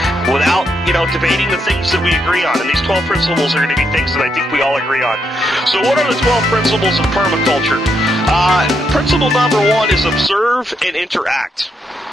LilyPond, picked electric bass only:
\new Staff \with { instrumentName = "Picked electric bass" } { \clef bass \time 5/4 \key a \minor \tempo 4 = 146 f,4. f,8 c,2 f,8 f,8 | e,8 r4 e,4 e4. gis,8 e,8 | r1 r4 | a,,2 a,8 a,,4. a,4 |
d,4. d,8 d2 d,4 | }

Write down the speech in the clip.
without, you know, debating the things that we agree on. And these 12 principles are going to be things that I think we all agree on. So what are the 12 principles of permaculture? Uh, principle number one is observe and interact.